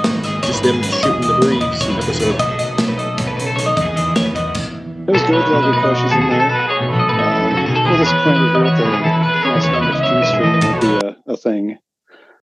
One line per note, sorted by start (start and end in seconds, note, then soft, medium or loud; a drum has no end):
0.00 0.64 G#2 medium
0.00 1.44 B3 medium
0.00 0.27 F#4 medium
0.04 0.13 G#1 medium
0.04 1.08 D#4 medium
0.04 0.15 C#5 medium
0.04 snare loud
0.04 closed hi-hat medium
0.14 0.38 G#1 medium
0.14 0.24 B4 medium
0.23 1.02 G#4 medium
0.23 0.43 D#5 medium
0.23 snare soft
0.23 closed hi-hat soft
0.43 0.91 G#1 medium
0.43 0.65 A2 medium
0.43 0.53 C#5 medium
0.43 kick loud
0.43 snare soft
0.43 closed hi-hat medium
0.54 0.62 B4 medium
0.63 0.84 G#2 medium
0.63 0.73 B4 medium
0.63 closed hi-hat medium
0.73 0.83 G#4 medium
0.83 1.03 F#2 medium
0.83 0.92 B4 medium
0.83 closed hi-hat medium
0.93 1.03 C#5 medium
1.02 1.10 E1 loud
1.02 1.81 E2 medium
1.02 1.13 D#5 medium
1.02 kick loud
1.02 closed hi-hat medium
1.13 1.23 G#4 medium
1.21 1.29 E1 medium
1.21 2.39 E3 medium
1.21 1.43 D#5 medium
1.21 closed hi-hat soft
1.41 1.49 E1 medium
1.41 2.42 B3 medium
1.41 1.52 C#5 medium
1.41 snare loud
1.41 closed hi-hat medium
1.50 1.75 E1 medium
1.50 1.60 B4 medium
1.61 1.73 E4 medium
1.61 1.80 D#5 medium
1.61 kick medium
1.61 closed hi-hat medium
1.73 2.41 F#4 soft
1.81 2.28 E1 medium
1.81 2.01 F#2 medium
1.81 1.90 C#5 medium
1.81 kick medium
1.81 snare soft
1.81 closed hi-hat medium
1.90 1.98 B4 medium
1.99 2.21 G#2 medium
1.99 2.10 B4 medium
1.99 closed hi-hat medium
2.10 2.20 G#4 medium
2.20 2.41 A2 medium
2.20 2.30 B4 medium
2.20 closed hi-hat medium
2.30 2.39 C#5 medium
2.39 2.47 B1 loud
2.39 3.17 B2 medium
2.39 2.59 F#3 medium
2.39 2.80 A3 medium
2.39 2.50 D#5 medium
2.39 kick medium
2.39 closed hi-hat medium
2.43 3.77 D#4 soft
2.43 2.98 A4 medium
2.49 2.59 G#4 medium
2.58 2.67 B1 medium
2.58 3.58 F#3 medium
2.58 2.79 D#5 medium
2.58 closed hi-hat medium
2.78 2.86 B1 medium
2.78 3.76 A3 medium
2.78 2.89 C#5 medium
2.78 snare loud
2.78 closed hi-hat medium
2.88 3.12 B1 medium
2.88 2.99 B4 medium
2.98 3.75 A4 medium
2.98 3.17 D#5 medium
2.98 closed hi-hat soft
3.17 3.66 B1 medium
3.17 3.38 B2 medium
3.17 3.28 C#5 medium
3.17 kick loud
3.17 closed hi-hat medium
3.27 3.36 B4 medium
3.37 3.58 C#3 medium
3.37 3.46 B4 medium
3.37 closed hi-hat medium
3.46 3.57 A4 medium
3.56 3.78 D#3 medium
3.56 3.66 C#5 medium
3.56 closed hi-hat medium
3.66 3.76 D#5 medium
3.77 3.85 E2 loud
3.77 5.94 E2 medium
3.77 3.97 E3 soft
3.77 3.87 D#5 medium
3.77 kick medium
3.77 closed hi-hat medium
3.81 4.16 B3 soft
3.81 4.55 D#4 soft
3.81 4.36 G#4 medium
3.86 3.97 G#4 medium
3.96 4.04 E2 medium
3.96 4.54 E3 medium
3.96 4.15 D#5 medium
3.96 closed hi-hat soft
4.16 4.24 E2 medium
4.16 4.54 B3 soft
4.16 4.26 C#5 medium
4.16 snare medium
4.16 closed hi-hat medium
4.25 4.50 E2 medium
4.25 4.36 B4 medium
4.35 4.54 F#4 medium
4.35 4.55 D#5 medium
4.35 kick medium
4.35 closed hi-hat medium
4.55 kick loud
4.55 crash medium
5.13 5.30 B1 loud
5.13 6.13 B2 medium
5.13 5.54 F#3 medium
5.13 5.33 A4 medium
5.13 5.23 A4 loud
5.17 5.35 A3 medium
5.17 5.76 D#4 medium
5.24 5.34 F#4 medium
5.31 6.50 A3 medium
5.31 5.89 B4 medium
5.31 5.53 C#5 medium
5.53 5.69 B2 medium
5.53 6.50 F#3 medium
5.53 5.63 B4 medium
5.63 5.73 D#5 medium
5.73 5.94 D#4 medium
5.73 5.83 B4 medium
5.83 6.14 B2 medium
5.83 5.93 D#5 medium
5.90 6.11 F#4 medium
5.90 6.12 B4 medium
5.96 6.33 D#4 medium
6.10 6.20 D#2 loud
6.10 6.30 G#4 medium
6.10 6.21 A4 medium
6.14 6.50 F#2 medium
6.21 6.31 F#4 medium
6.31 6.47 B2 medium
6.31 6.50 D#4 medium
6.31 6.40 G#4 medium
6.31 6.51 A4 medium
6.40 6.49 A4 medium
6.49 6.59 A4 loud
6.49 6.67 B4 medium
6.54 7.30 B2 medium
6.54 7.11 D#4 medium
6.59 6.70 F#4 medium
6.67 6.77 G#4 medium
6.67 6.89 C#5 medium
6.75 7.88 A3 medium
6.80 6.92 B2 medium
6.89 7.06 B1 medium
6.89 7.68 F#3 medium
6.89 7.64 A4 medium
6.89 6.99 B4 medium
6.99 7.09 D#5 medium
7.09 7.25 A1 medium
7.09 7.87 D#4 medium
7.09 7.19 B4 medium
7.19 7.29 D#5 medium
7.29 7.50 B2 medium
7.29 7.48 B4 medium
7.39 7.55 F#2 medium
7.48 7.70 C#3 medium
7.48 7.58 A4 medium
7.57 7.66 F#4 medium
7.66 7.88 B2 medium
7.66 7.88 D#3 medium
7.66 7.77 G#4 medium
7.76 7.85 A4 medium
7.85 8.03 E2 loud
7.85 9.25 E2 medium
7.85 8.04 G#4 loud
7.85 7.97 B4 loud
7.90 7.98 B3 soft
7.95 8.47 C#4 medium
7.95 8.06 G#4 medium
8.03 8.63 B4 loud
8.03 8.25 C#5 medium
8.10 8.67 B3 medium
8.25 8.43 E3 medium
8.25 9.23 E3 medium
8.25 8.35 B4 medium
8.35 8.45 D#5 medium
8.45 8.67 C#4 medium
8.45 8.54 B4 medium
8.55 8.86 E3 medium
8.55 8.65 D#5 medium
8.61 8.84 F#4 medium
8.65 8.77 B3 medium
8.65 8.85 C#5 medium
8.77 9.05 C#4 soft
8.82 8.94 G#2 loud
8.82 9.00 G#4 medium
8.82 8.96 B4 medium
8.87 9.23 B2 medium
8.94 9.04 G#4 medium
9.00 9.24 E4 medium
9.04 9.21 E3 medium
9.04 9.23 C#4 medium
9.04 9.15 A4 medium
9.13 9.22 B4 medium
9.23 9.44 B4 loud
9.23 9.34 B4 medium
9.27 10.04 E2 medium
9.27 9.36 B3 medium
9.34 9.84 C#4 soft
9.34 9.44 G#4 medium
9.43 9.63 G#4 medium
9.43 9.63 C#5 medium
9.47 10.84 B3 medium
9.55 9.65 E3 medium
9.61 9.79 E2 medium
9.61 9.73 B4 medium
9.61 9.80 C#5 medium
9.67 10.61 E3 medium
9.73 9.83 D#5 medium
9.81 9.99 C#2 medium
9.81 9.90 B4 medium
9.81 9.92 B4 medium
9.87 10.61 C#4 medium
9.92 10.03 D#5 medium
9.99 10.23 C#5 medium
9.99 10.41 E5 loud
10.04 10.23 F#2 medium
10.13 10.29 B1 medium
10.22 10.44 G#2 medium
10.22 10.33 B4 medium
10.33 10.44 G#4 medium
10.39 10.64 E3 medium
10.39 10.75 D#5 medium
10.44 10.63 A2 medium
10.44 10.53 A4 medium
10.54 10.62 B4 medium
10.61 10.78 B1 loud
10.61 11.01 B2 medium
10.61 11.01 D#4 medium
10.61 10.74 A4 medium
10.61 kick loud
10.61 closed hi-hat medium
10.73 10.83 F#4 medium
10.73 10.80 C#5 medium
10.79 11.01 B4 medium
10.79 kick medium
10.79 closed hi-hat medium
10.84 11.01 A3 medium
10.84 11.01 C#5 medium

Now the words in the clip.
just them shooting the breeze episode? It was good. A lot of good questions in there. Uh, a little disappointed to hear that the Massenomics G string won't be a, a thing.